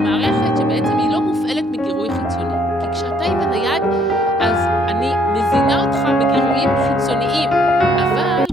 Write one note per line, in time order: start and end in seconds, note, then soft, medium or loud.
0.00 0.28 G#1 medium
0.00 0.28 G#2 medium
0.00 0.22 D#3 medium
0.00 0.23 C4 soft
0.00 0.28 D#4 medium
0.00 0.25 D#5 medium
0.23 0.54 D#1 medium
0.23 0.54 D#2 medium
0.23 0.81 G4 medium
0.23 0.85 G5 medium
0.55 0.80 D#3 soft
0.55 0.83 C#4 soft
0.55 0.83 D#4 soft
0.80 2.04 G#2 soft
0.80 2.04 D#3 soft
0.80 2.05 C4 soft
0.80 2.05 D#4 soft
0.80 1.79 G#5 medium
0.85 1.76 G#4 medium
1.78 2.10 C#4 medium
2.09 3.23 F2 medium
2.09 3.26 C4 medium
2.25 2.48 F5 soft
2.40 2.63 G#4 soft
2.53 2.77 F5 soft
2.68 2.92 G#4 soft
2.83 3.06 F5 soft
2.97 3.21 G#4 soft
3.12 3.26 F5 soft
3.25 4.38 E2 medium
3.25 3.81 G3 medium
3.40 3.64 G5 medium
3.55 3.78 A#4 soft
3.71 3.93 G5 soft
3.82 4.12 G3 medium
3.82 4.07 A#4 soft
3.99 4.22 G5 soft
4.10 4.40 G4 medium
4.10 4.35 A#4 soft
4.27 4.41 G5 medium
4.40 5.49 F2 medium
4.40 5.52 F4 medium
4.55 4.77 G#5 medium
4.69 4.92 G#4 medium
4.83 5.06 G#5 medium
4.98 5.20 G#4 medium
5.12 5.34 G#5 medium
5.26 5.48 G#4 medium
5.40 5.53 G#5 medium
5.52 6.62 C#2 medium
5.52 6.05 C#4 medium
5.67 5.89 F5 medium
5.81 6.02 G#4 medium
5.95 6.17 F5 medium
6.07 6.36 C#4 medium
6.07 6.31 G#4 medium
6.23 6.46 F5 medium
6.34 6.64 C4 medium
6.34 6.59 G#4 medium
6.50 6.65 F5 medium
6.63 7.77 C#2 medium
6.63 7.51 C#4 medium
6.81 7.03 F5 medium
6.96 7.18 G#4 medium
7.10 7.32 F5 medium
7.24 7.47 G#4 medium
7.38 7.61 F5 medium
7.51 7.80 F4 loud
7.51 7.75 G#4 medium
7.68 7.81 F5 medium
7.80 8.45 C#2 medium
7.80 8.38 F#4 medium
7.95 8.18 F#5 medium
8.11 8.33 A#4 medium
8.25 8.45 F#5 medium
8.37 8.45 C#4 medium
8.37 8.45 A#4 medium